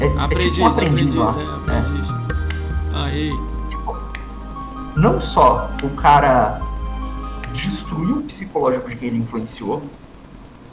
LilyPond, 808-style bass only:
\new Staff \with { instrumentName = "808-style bass" } { \clef bass \time 4/4 \key aes \major \tempo 4 = 146 ees,8 ees,2.~ ees,8 | ees,4 bes,8 ees,4 ees,4. | aes,,8 aes,,2.~ aes,,8 | aes,,8 bes,,16 aes,,16 aes,,4. aes,,4. |
aes,,8 aes,,2.~ aes,,8 | }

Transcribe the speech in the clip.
É tipo um aprendiz, aprendiz é, aprendiz. É. Aí. Tipo, não só o cara destruiu o psicológico de quem ele influenciou,